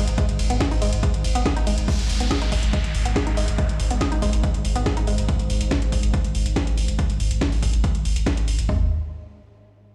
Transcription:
0.00 1.87 G#2 medium
0.08 0.18 G#1 medium
0.08 closed hi-hat medium
0.18 0.24 G#3 medium
0.18 kick loud
0.18 closed hi-hat medium
0.29 0.39 G#1 medium
0.29 closed hi-hat medium
0.39 0.49 G#1 loud
0.39 open hi-hat loud
0.39 ride medium
0.50 0.60 G#1 medium
0.50 0.52 B3 medium
0.50 closed hi-hat medium
0.60 0.67 G#4 loud
0.60 kick loud
0.60 snare loud
0.60 closed hi-hat medium
0.71 0.74 D#4 medium
0.71 open hi-hat medium
0.82 0.92 G#1 loud
0.82 0.86 G#3 medium
0.82 open hi-hat loud
0.82 ride medium
0.93 1.03 G#1 medium
0.93 closed hi-hat medium
1.03 1.09 G#3 medium
1.03 kick loud
1.03 closed hi-hat medium
1.14 1.24 G#1 medium
1.14 closed hi-hat medium
1.24 1.35 G#1 loud
1.24 open hi-hat loud
1.24 ride medium
1.35 1.45 G#1 medium
1.35 1.38 B3 medium
1.35 closed hi-hat medium
1.46 1.52 G#4 loud
1.46 kick loud
1.46 snare loud
1.46 closed hi-hat medium
1.56 1.59 D#4 medium
1.56 closed hi-hat medium
1.67 1.77 G#1 loud
1.67 1.71 G#3 medium
1.67 open hi-hat loud
1.67 ride medium
1.78 1.88 G#1 medium
1.78 closed hi-hat medium
1.88 8.73 G#2 medium
1.88 1.94 G#3 medium
1.88 kick loud
1.88 closed hi-hat medium
1.88 downlifter medium
1.99 2.09 G#1 medium
1.99 closed hi-hat medium
2.09 2.20 G#1 loud
2.09 open hi-hat loud
2.20 2.31 G#1 medium
2.20 2.23 B3 medium
2.20 closed hi-hat medium
2.31 2.37 G#4 loud
2.31 kick loud
2.31 snare loud
2.31 closed hi-hat medium
2.42 2.44 D#4 medium
2.42 closed hi-hat medium
2.52 2.62 G#1 loud
2.52 2.56 G#3 medium
2.52 kick medium
2.52 open hi-hat loud
2.63 2.73 G#1 medium
2.63 closed hi-hat medium
2.73 2.80 G#3 medium
2.73 kick loud
2.73 closed hi-hat medium
2.84 2.94 G#1 medium
2.84 closed hi-hat medium
2.94 3.05 G#1 loud
2.94 open hi-hat loud
3.05 3.16 G#1 medium
3.05 3.08 B3 medium
3.05 closed hi-hat medium
3.16 3.22 G#4 loud
3.16 kick loud
3.16 snare loud
3.16 closed hi-hat medium
3.27 3.29 D#4 medium
3.27 closed hi-hat medium
3.37 3.47 G#1 loud
3.37 3.41 G#3 medium
3.37 open hi-hat loud
3.48 3.58 G#1 medium
3.48 closed hi-hat medium
3.58 3.65 G#3 medium
3.58 kick loud
3.58 closed hi-hat medium
3.69 3.79 G#1 medium
3.69 closed hi-hat medium
3.80 3.90 G#1 loud
3.80 open hi-hat loud
3.90 4.01 G#1 medium
3.90 3.93 B3 medium
3.90 closed hi-hat medium
4.01 4.07 G#4 loud
4.01 kick loud
4.01 snare loud
4.01 closed hi-hat medium
4.12 4.14 D#4 medium
4.12 closed hi-hat medium
4.22 4.32 G#1 loud
4.22 4.26 G#3 medium
4.22 kick medium
4.22 open hi-hat loud
4.33 4.43 G#1 medium
4.33 closed hi-hat medium
4.43 4.50 G#3 medium
4.43 kick loud
4.43 closed hi-hat medium
4.54 4.64 G#1 medium
4.54 closed hi-hat medium
4.65 4.75 G#1 loud
4.65 open hi-hat loud
4.75 4.86 G#1 medium
4.75 4.78 B3 medium
4.75 closed hi-hat medium
4.86 4.92 G#4 loud
4.86 kick loud
4.86 snare loud
4.86 closed hi-hat medium
4.97 4.99 D#4 medium
4.97 closed hi-hat medium
5.07 5.18 G#1 loud
5.07 5.12 G#3 medium
5.07 open hi-hat loud
5.18 5.28 G#1 medium
5.18 closed hi-hat medium
5.28 kick loud
5.28 closed hi-hat medium
5.39 5.49 G#1 medium
5.39 closed hi-hat medium
5.50 5.60 G#1 loud
5.50 open hi-hat loud
5.61 5.71 G#1 medium
5.61 closed hi-hat medium
5.71 kick loud
5.71 snare loud
5.71 closed hi-hat medium
5.82 closed hi-hat medium
5.92 6.03 G#1 loud
5.92 kick medium
5.92 open hi-hat loud
6.03 6.13 G#1 medium
6.03 closed hi-hat medium
6.14 kick loud
6.14 closed hi-hat medium
6.24 6.34 G#1 medium
6.24 closed hi-hat medium
6.35 6.45 G#1 loud
6.35 open hi-hat loud
6.46 6.56 G#1 medium
6.46 closed hi-hat medium
6.56 kick loud
6.56 snare loud
6.56 closed hi-hat medium
6.67 closed hi-hat medium
6.77 6.88 G#1 loud
6.77 open hi-hat loud
6.88 6.99 G#1 medium
6.88 closed hi-hat medium
6.99 kick loud
6.99 closed hi-hat medium
7.09 7.19 G#1 medium
7.09 closed hi-hat medium
7.20 7.30 G#1 loud
7.20 open hi-hat loud
7.31 7.41 G#1 medium
7.31 closed hi-hat medium
7.41 kick loud
7.41 snare loud
7.41 closed hi-hat medium
7.52 open hi-hat medium
7.63 7.73 G#1 loud
7.63 kick medium
7.63 open hi-hat loud
7.73 7.84 G#1 medium
7.73 closed hi-hat medium
7.84 kick loud
7.84 closed hi-hat medium
7.95 8.05 G#1 medium
7.95 closed hi-hat medium
8.05 8.15 G#1 loud
8.05 open hi-hat loud
8.16 8.26 G#1 medium
8.16 closed hi-hat medium
8.26 kick loud
8.26 snare loud
8.26 closed hi-hat medium
8.37 closed hi-hat medium
8.48 8.58 G#1 loud
8.48 open hi-hat loud
8.59 8.68 G#1 medium
8.59 closed hi-hat medium
8.69 8.89 G#1 loud
8.69 8.89 G#3 medium
8.69 kick loud
8.69 floor tom loud

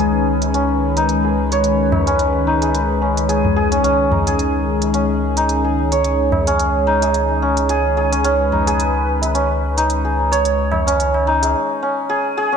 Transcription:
0.00 3.82 C#2 medium
0.00 11.51 D#3 medium
0.00 11.51 G#3 medium
0.00 0.54 C#4 medium
0.00 11.51 C#4 medium
0.00 0.96 D#4 medium
0.00 1.24 G#4 medium
0.00 3.83 B4 medium
0.42 closed hi-hat soft
0.42 tabla tin medium
0.54 2.07 C#4 medium
0.54 closed hi-hat soft
0.97 2.47 D#4 medium
0.97 closed hi-hat soft
1.09 closed hi-hat soft
1.24 2.62 G#4 medium
1.52 4.07 C#5 medium
1.52 closed hi-hat soft
1.64 closed hi-hat soft
1.92 tabla na medium
1.92 tabla ge medium
2.07 3.01 C#4 medium
2.07 closed hi-hat soft
2.19 closed hi-hat soft
2.47 4.11 D#4 medium
2.62 3.28 G#4 medium
2.62 closed hi-hat soft
2.62 tabla tin medium
2.75 closed hi-hat soft
2.91 tabla tin soft
3.02 3.71 C#4 medium
3.17 closed hi-hat soft
3.17 tabla tin soft
3.29 3.56 G#4 medium
3.29 closed hi-hat soft
3.45 tabla ge medium
3.56 4.26 G#4 medium
3.56 tabla tin soft
3.71 3.83 C#4 medium
3.71 closed hi-hat soft
3.83 11.54 C#2 medium
3.83 4.94 C#4 medium
3.83 8.24 G#4 medium
3.83 closed hi-hat soft
4.12 5.36 D#4 medium
4.12 tabla ge medium
4.27 5.64 G#4 medium
4.27 closed hi-hat soft
4.39 closed hi-hat soft
4.82 closed hi-hat soft
4.82 tabla tin medium
4.94 6.47 C#4 medium
4.94 closed hi-hat soft
5.37 6.86 D#4 medium
5.37 closed hi-hat soft
5.49 closed hi-hat soft
5.65 7.02 G#4 medium
5.92 8.47 C#5 medium
5.92 closed hi-hat soft
6.04 closed hi-hat soft
6.32 tabla na medium
6.32 tabla ge medium
6.47 7.42 C#4 medium
6.47 closed hi-hat soft
6.59 closed hi-hat soft
6.87 8.52 D#4 medium
7.02 7.69 G#4 medium
7.02 closed hi-hat soft
7.02 tabla tin medium
7.14 closed hi-hat soft
7.30 tabla tin soft
7.42 8.12 C#4 medium
7.57 closed hi-hat soft
7.57 tabla tin soft
7.69 7.97 G#4 medium
7.69 closed hi-hat soft
7.97 8.67 G#4 medium
7.97 tabla tin soft
8.12 8.24 C#4 medium
8.12 closed hi-hat soft
8.24 9.34 C#4 medium
8.24 11.55 B4 medium
8.24 closed hi-hat soft
8.52 9.77 D#4 medium
8.52 tabla ge medium
8.67 10.04 G#4 medium
8.67 closed hi-hat soft
8.80 closed hi-hat soft
9.22 closed hi-hat medium
9.22 tabla tin medium
9.34 10.87 C#4 medium
9.34 closed hi-hat soft
9.77 11.27 D#4 medium
9.77 closed hi-hat soft
9.90 closed hi-hat soft
10.05 11.42 G#4 medium
10.32 12.56 C#5 medium
10.32 closed hi-hat medium
10.45 closed hi-hat soft
10.72 tabla na medium
10.72 tabla ge medium
10.87 11.82 C#4 medium
10.87 closed hi-hat medium
11.00 closed hi-hat soft
11.14 tabla na medium
11.27 12.56 D#4 medium
11.42 12.09 G#4 medium
11.42 closed hi-hat soft
11.42 tabla tin medium
11.83 12.52 C#4 medium
12.10 12.37 G#4 loud
12.37 12.56 G#4 loud
12.52 12.56 C#4 medium

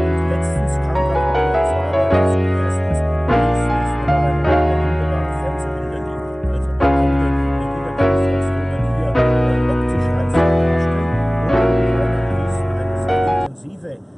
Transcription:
0.00 0.52 E2 loud
0.00 0.91 E3 medium
0.00 2.07 C#4 medium
0.00 0.92 F#4 medium
0.00 0.93 G#4 medium
0.00 0.93 B4 medium
0.00 0.95 E5 medium
0.56 1.73 C#2 medium
0.95 1.14 C#5 soft
0.95 1.14 A#5 medium
1.15 1.34 B4 medium
1.15 1.33 G#5 medium
1.35 1.53 A#4 medium
1.35 1.53 F#5 medium
1.54 1.91 G#4 medium
1.54 1.91 E5 medium
1.73 2.09 F2 medium
1.93 2.31 E4 medium
1.93 2.30 C#5 medium
2.10 2.87 F#2 loud
2.10 3.29 C#4 medium
2.10 3.29 F#4 medium
2.10 3.29 G#4 medium
2.10 3.30 A#4 medium
2.14 3.31 D#5 medium
2.90 3.27 D#2 medium
3.28 4.04 A#1 loud
3.28 4.44 A#2 medium
3.28 3.36 B3 medium
3.28 4.47 F4 medium
3.28 4.47 G#4 medium
3.28 4.48 A#4 medium
3.32 4.50 D4 medium
3.32 4.07 F5 medium
3.70 4.06 G#5 medium
4.08 4.44 D2 medium
4.08 4.45 F5 medium
4.45 5.26 D#2 loud
4.45 5.61 D#3 medium
4.45 6.77 D#4 medium
4.45 6.78 F#4 medium
4.45 6.79 G#4 medium
4.50 6.80 C#5 medium
4.50 6.81 F5 medium
5.26 6.39 C#2 medium
6.43 6.79 C2 medium
6.80 7.61 C#2 loud
6.80 7.96 C#3 medium
6.80 7.97 C#4 medium
6.80 7.99 F4 medium
6.80 8.00 G#4 medium
6.80 8.00 B4 medium
6.84 8.01 F5 medium
7.61 7.97 G#1 medium
7.98 8.75 F#1 loud
7.98 9.17 C#4 medium
7.98 9.17 E4 medium
7.98 9.15 F#4 medium
7.98 9.16 A#4 medium
8.03 9.19 E5 medium
8.79 9.15 A#1 medium
9.15 9.92 B1 loud
9.15 10.30 B2 medium
9.15 10.32 B3 medium
9.15 10.34 D#4 medium
9.15 10.34 F#4 medium
9.15 10.35 A#4 medium
9.15 10.36 D#5 medium
9.95 10.31 F#1 loud
10.34 11.09 E2 medium
10.34 11.49 E3 medium
10.34 11.52 B3 medium
10.34 11.49 E4 medium
10.34 11.51 F#4 medium
10.34 11.53 G#4 medium
10.38 11.54 D5 medium
11.12 11.49 A1 medium
11.49 12.26 A#1 loud
11.49 13.46 C#4 medium
11.49 13.46 E4 medium
11.49 13.46 F#4 medium
11.53 12.66 A#2 medium
11.53 11.60 A4 medium
11.53 12.70 E5 medium
11.61 12.72 A#4 medium
12.30 13.44 F#1 loud
13.09 13.28 A#4 medium
13.09 13.45 F#5 medium
13.27 13.46 G#5 medium

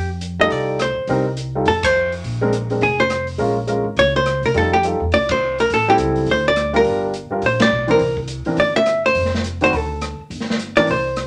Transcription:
0.00 0.48 F2 medium
0.21 closed hi-hat medium
0.39 0.77 G3 medium
0.39 0.78 D#4 medium
0.39 0.78 F4 medium
0.39 0.78 A4 medium
0.39 0.52 D#5 medium
0.50 0.93 C2 medium
0.50 0.80 D5 medium
0.50 kick soft
0.50 open hi-hat soft
0.79 1.24 C5 medium
0.79 cross-stick medium
0.79 closed hi-hat medium
0.97 muted upright bass stroke soft
1.07 1.63 C2 medium
1.07 1.24 G3 medium
1.07 1.25 C4 medium
1.07 1.24 D#4 medium
1.07 1.25 A#4 medium
1.07 kick soft
1.07 open hi-hat soft
1.37 closed hi-hat soft
1.55 1.66 G3 medium
1.55 1.66 D#4 soft
1.55 1.66 F4 medium
1.55 1.66 A4 medium
1.66 2.21 F2 medium
1.66 1.84 A4 medium
1.66 kick soft
1.66 open hi-hat soft
1.83 2.13 C5 medium
1.83 kick medium
1.83 ride medium
2.12 open hi-hat soft
2.24 2.79 A#1 medium
2.24 kick soft
2.24 open hi-hat soft
2.41 2.52 G#3 medium
2.41 2.52 C4 medium
2.41 2.52 D4 medium
2.41 2.52 A#4 medium
2.53 closed hi-hat medium
2.70 2.81 G#3 medium
2.70 2.81 C4 soft
2.70 2.81 D4 soft
2.70 2.81 A#4 medium
2.70 open hi-hat soft
2.81 3.36 F1 medium
2.81 2.99 G#4 medium
2.81 kick soft
2.81 open hi-hat soft
3.00 3.26 C5 medium
3.10 cross-stick medium
3.10 closed hi-hat medium
3.27 open hi-hat soft
3.38 3.82 A#1 medium
3.38 3.54 G#3 medium
3.38 3.55 C#4 medium
3.38 3.55 F4 medium
3.38 3.55 A#4 medium
3.38 kick soft
3.38 open hi-hat soft
3.67 3.83 G#3 medium
3.67 3.83 C#4 medium
3.67 3.84 F4 soft
3.67 3.84 A#4 medium
3.67 closed hi-hat soft
3.84 3.96 G#1 medium
3.97 4.40 C#2 medium
3.97 4.15 C#5 medium
3.97 kick soft
3.97 open hi-hat soft
4.16 4.42 C5 medium
4.26 cross-stick medium
4.26 closed hi-hat medium
4.42 4.53 C3 medium
4.42 4.56 A#4 medium
4.42 open hi-hat soft
4.54 4.97 F2 medium
4.54 4.70 G3 medium
4.54 4.70 D#4 medium
4.54 4.70 F4 medium
4.54 4.71 A4 medium
4.54 4.73 A4 medium
4.54 kick soft
4.54 open hi-hat soft
4.73 4.84 G4 medium
4.83 4.99 G3 soft
4.83 4.99 D#4 soft
4.83 5.00 F4 medium
4.83 5.00 A4 medium
4.83 closed hi-hat soft
5.00 5.11 E2 medium
5.12 5.67 C2 medium
5.12 5.30 D5 medium
5.12 kick soft
5.12 open hi-hat soft
5.29 5.57 C5 medium
5.29 kick medium
5.29 ride medium
5.58 5.70 A#4 medium
5.58 open hi-hat soft
5.70 5.97 A1 medium
5.70 5.88 A4 medium
5.70 kick soft
5.70 open hi-hat soft
5.88 6.26 G3 medium
5.88 6.26 C4 medium
5.88 6.26 E4 medium
5.88 5.96 G4 medium
5.88 6.26 A4 medium
5.98 6.25 C#2 medium
5.98 closed hi-hat medium
6.16 open hi-hat soft
6.26 6.82 D2 medium
6.26 kick soft
6.26 open hi-hat soft
6.31 6.46 C5 medium
6.48 6.73 D5 loud
6.56 cross-stick medium
6.56 closed hi-hat soft
6.73 7.11 G3 medium
6.73 7.11 D4 medium
6.73 7.11 F4 medium
6.73 7.12 A#4 medium
6.73 7.02 A#4 medium
6.73 open hi-hat soft
6.84 7.27 G1 medium
6.84 kick soft
6.84 open hi-hat soft
7.14 closed hi-hat medium
7.30 7.41 G3 medium
7.30 7.41 D4 soft
7.30 7.42 F4 medium
7.30 7.42 A#4 medium
7.30 muted upright bass stroke soft
7.42 7.69 A#1 medium
7.42 kick soft
7.42 open hi-hat soft
7.46 7.61 C5 medium
7.60 7.88 D5 loud
7.60 snare medium
7.60 ride medium
7.71 7.98 B1 medium
7.87 7.98 E3 medium
7.87 7.99 C4 medium
7.87 7.99 D4 medium
7.87 8.16 A#4 medium
7.87 7.99 C5 medium
7.87 open hi-hat soft
7.99 8.42 C2 medium
7.99 kick soft
7.99 open hi-hat soft
8.17 kick medium
8.28 closed hi-hat medium
8.45 8.56 E3 medium
8.45 8.56 C4 soft
8.45 8.57 D4 medium
8.45 8.57 A#4 medium
8.45 muted upright bass stroke soft
8.45 open hi-hat soft
8.57 9.12 G1 medium
8.57 8.75 D5 medium
8.57 kick soft
8.57 open hi-hat soft
8.76 9.02 E5 loud
8.86 cross-stick medium
8.86 closed hi-hat medium
9.06 9.31 C5 medium
9.15 9.70 F1 medium
9.15 kick soft
9.15 open hi-hat soft
9.25 snare soft
9.35 snare soft
9.44 closed hi-hat medium
9.61 9.71 D#3 medium
9.61 9.72 C4 medium
9.61 9.72 D4 medium
9.61 9.72 F#4 medium
9.61 9.76 C5 medium
9.61 open hi-hat soft
9.73 10.15 D2 medium
9.73 10.20 A4 medium
9.73 kick soft
9.73 open hi-hat soft
10.01 cross-stick medium
10.01 closed hi-hat medium
10.18 muted upright bass stroke soft
10.30 10.85 G1 medium
10.30 kick soft
10.30 open hi-hat soft
10.40 snare soft
10.50 snare soft
10.59 closed hi-hat soft
10.76 10.87 E3 medium
10.76 10.87 C4 medium
10.76 10.87 D4 medium
10.76 10.87 A#4 medium
10.76 10.88 D5 loud
10.76 open hi-hat soft
10.87 11.27 C2 medium
10.87 11.27 C5 medium
10.87 kick soft
10.87 open hi-hat soft
11.16 cross-stick medium
11.16 closed hi-hat medium

